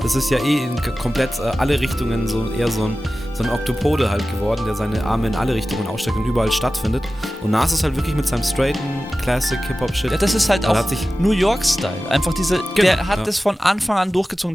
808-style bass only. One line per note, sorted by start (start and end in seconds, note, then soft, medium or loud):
0.01 0.38 D1 loud
0.78 1.17 D1 loud
1.16 1.51 C1 medium
1.54 1.72 D1 loud
1.72 1.90 D1 loud
1.91 3.01 E1 loud
3.05 3.78 E1 medium
3.82 4.39 E2 loud
4.38 4.92 G1 loud
4.95 5.53 F1 loud
5.52 5.70 G1 loud
6.09 6.82 F1 loud
6.86 7.22 F1 loud
7.62 7.79 F1 loud
7.80 7.98 F1 loud
7.99 8.72 G1 loud
9.13 9.86 F1 loud
9.89 10.99 A1 loud
11.03 11.75 D1 loud
12.16 12.53 D1 loud
12.93 13.24 D1 loud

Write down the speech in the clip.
Das ist ja eh in komplett äh, alle Richtungen so eher so ein, so ein Oktopode halt geworden, der seine Arme in alle Richtungen ausstreckt und überall stattfindet. Und Nas ist halt wirklich mit seinem straighten Classic-Hip-Hop-Shit. Ja, das ist halt auch New York-Style. Einfach diese, Genau, der hat ja. das von Anfang an durchgezogen.